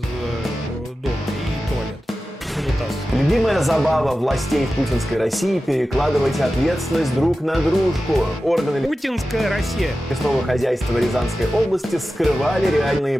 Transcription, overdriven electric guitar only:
\new Staff \with { instrumentName = "Overdriven electric guitar" } { \clef bass \time 4/4 \key e \minor \tempo 4 = 148 <e, b, e>4 <d a d'>8 <e, b,>8 r8 <g, d g>4 <a, e a>8~ | <a, e a>8 r2 <g, d g>4 <e b e'>8 | <e, b, e>4 <d a d'>8 <e, b,>8 r8 <g, d g>4 <a, e a>8~ | <a, e a>8 r2 <g, d g>4 <e b e'>8 |
<e, b, e>4 <d a d'>8 <e, b,>8 r8 <g, d g>4 <a, e a>8~ | <a, e a>8 r2 <g, d g>4 <e b e'>8 | <e, b, e>4 <d a d'>8 <e, b,>8 r8 <g, d g>4 <a, e a>8~ | <a, e a>8 r4. <a, e a>4 <e, b, e>8 <d a d'>8 | }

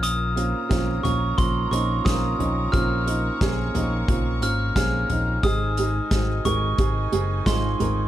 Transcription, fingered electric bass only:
\new Staff \with { instrumentName = "Fingered electric bass" } { \clef bass \time 4/4 \key bes \minor \tempo 4 = 89 bes,,4 bes,,8 bes,,8 bes,,8 bes,,8 bes,,8 bes,,8 | bes,,4 bes,,8 bes,,8 bes,,8 aes,,8 bes,,8 bes,,8 | aes,,4 aes,,8 aes,,8 aes,,8 ges,,8 aes,,8 aes,,8 | }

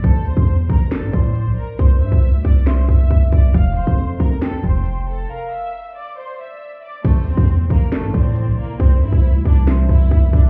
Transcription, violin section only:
\new Staff \with { instrumentName = "Violin section" } { \time 4/4 \key a \phrygian \tempo 4 = 137 <a' a''>8 <c'' c'''>4 <bes' bes''>8 <a' a''>8 <c'' c'''>4 <bes' bes''>8 | <c'' c'''>8 <e'' e'''>4 <d'' d'''>8 <c'' c'''>8 <e'' e'''>4 <d'' d'''>8 | <f'' f'''>8 <c'' c'''>4 <bes' bes''>8 <a' a''>8 <c'' c'''>4 <a' a''>8 | <bes' bes''>8 <e'' e'''>4 <d'' d'''>8 <c'' c'''>8 <e'' e'''>4 <d'' d'''>8 |
<a a'>8 <c' c''>4 <bes bes'>8 <a a'>8 <c' c''>4 <bes bes'>8 | <c' c''>8 <e' e''>4 <d' d''>8 <c' c''>8 <e' e''>4 <d' d''>8 | }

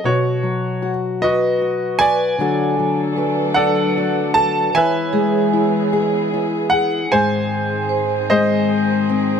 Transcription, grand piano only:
\new Staff \with { instrumentName = "Grand piano" } { \time 6/8 \key gis \phrygian \tempo 4. = 51 << { cis''4 r8 dis''4 gis''8~ | gis''4. fis''4 a''8 | gis''2~ gis''8 fis''8 | gis''4. dis''4. | } \\ { fis'4. fis'4 d''8~ | d''4. <a' d''>4. | <b' e''>2~ <b' e''>8 r8 | bis'4. bis'4. | } >> }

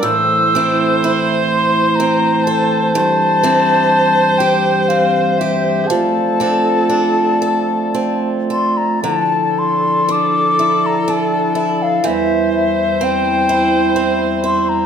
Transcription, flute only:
\new Staff \with { instrumentName = "Flute" } { \time 3/4 \key d \minor \tempo 4 = 61 e'''4~ e'''16 r16 c'''8 bes''8 a''8 | a''4. g''8 f''8 e''8 | a''2~ a''8 c'''16 bes''16 | a''8 c'''8 d'''8. bes''16 a''8. f''16 |
e''8 e''8 g''4~ g''16 r16 c'''16 bes''16 | }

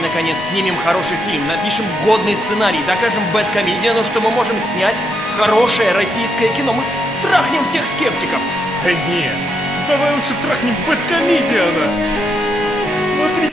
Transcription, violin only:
\new Staff \with { instrumentName = "Violin" } { \time 4/4 \key gis \minor \tempo 4 = 89 b''4 gis''4 gis''8. ais''8. b''8 | ais''4 gis''4 gis''8. ais''8. dis'''8 | cis'''4 ais''4 ais''8. b''8. cis'''8 | ais''4 fis''4 fis''8. gis''8. r8 |
r8 cis'8 dis'4 gis'4 fis'4 | }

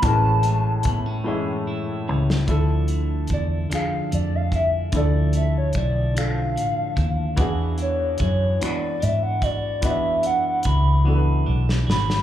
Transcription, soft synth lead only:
\new Staff \with { instrumentName = "Soft synth lead" } { \time 6/8 \key d \lydian \tempo 4. = 49 a''4 r2 | r4 d''8 f''8 d''16 f''16 e''8 | d''8 e''16 cis''16 d''8 f''4. | r8 cis''8 cis''8 d''8 e''16 fis''16 d''8 |
e''8 fis''16 fis''16 b''8 r4 b''8 | }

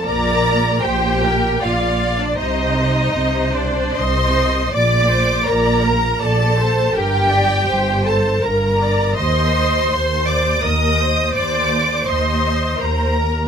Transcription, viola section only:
\new Staff \with { instrumentName = "Viola section" } { \time 3/4 \key bes \major \tempo 4 = 81 d''4 c''8 bes'8 d''4 | c''4 c''4 ees''4 | d''8 c''8 d''8 bes'8 d''8 c''8 | bes'8 d''8 c''4 bes'8 d''8 |
ees''4 c''4 bes'8 c''8~ | c''4 ees''4 c''8 bes'8 | }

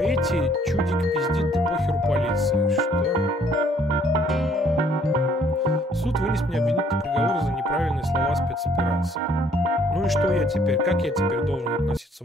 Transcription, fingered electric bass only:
\new Staff \with { instrumentName = "Fingered electric bass" } { \clef bass \time 4/4 \key g \minor \tempo 4 = 120 f,,8 f,,8 r16 f,,16 f,8. r16 ees,8 f,16 r16 g,,16 ges,,16 | g,,8 g,,8 g,8 r16 f,16 r16 g,16 r16 bes,,16 r8 d,8 | ees,8 ees,8 r16 ees,16 ees8 ees16 c16 r16 ees,16 r16 ees16 r16 a,,16 | bes,,8 bes,,8 bes,8 r16 g,16 r16 bes,16 r16 bes,,16 r8 e,,8 |
f,,8 f,,8 r16 f,,16 f,8. r16 ees,8 f,16 r16 g,,16 ges,,16 | g,,8 g,,8 g,8 r16 f,16 r16 g,16 r16 g,,16 r8 d,8 | }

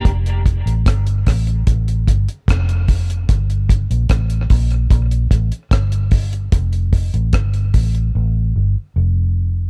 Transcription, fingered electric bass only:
\new Staff \with { instrumentName = "Fingered electric bass" } { \clef bass \time 4/4 \key f \mixolydian \tempo 4 = 74 f,,8. a,,16 g,,8 a,,8 a,,8 g,,16 r16 f,,4 | g,,8. bes,,16 a,,8 bes,,8 bes,,8 a,,16 r16 g,,4 | f,,8. a,,16 g,,8 a,,8 a,,8 g,,16 r16 f,,4 | }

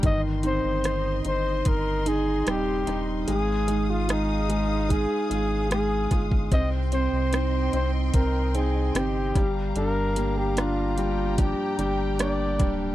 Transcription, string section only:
\new Staff \with { instrumentName = "String section" } { \time 4/4 \key c \minor \tempo 4 = 74 << { c'''1 | <aes' ees'''>1 | <g'' c'''>2.~ <g'' c'''>8 <g' bes''>8~ | <g' bes''>1 | } \\ { ees''1 | f''1 | ees''2.~ ees''8 f''8~ | f''4. g''2~ g''8 | } >> }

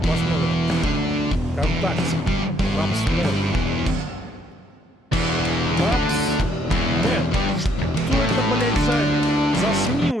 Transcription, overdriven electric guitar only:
\new Staff \with { instrumentName = "Overdriven electric guitar" } { \clef bass \time 4/4 \key e \minor \tempo 4 = 95 r1 | r1 | <e, e>4~ <e, e>16 <d d'>8. e,8 <e, e>8. e,16 <g, g>16 r16 | r16 e,16 e,16 <a, a>4 <d d'>4~ <d d'>16 <g, g>8 e,16 e,16 | }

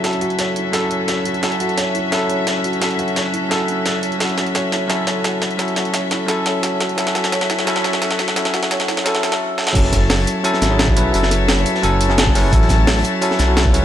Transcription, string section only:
\new Staff \with { instrumentName = "String section" } { \time 4/4 \key fis \minor \tempo 4 = 173 << { <cis' fis' e''>1~ | <cis' fis' e''>1~ | <cis' fis' e''>1~ | <cis' fis' e''>1~ |
<cis' fis' e''>1 | <cis' fis' e''>1~ | <cis' fis' e''>2. r4 | <fis' cis'' a''>1~ |
<fis' cis'' a''>1~ | <fis' cis'' a''>1 | } \\ { a'1~ | a'1~ | a'1 | a'1~ |
a'1 | a'1~ | a'2. r4 | e''1~ |
e''1 | e''1 | } >> }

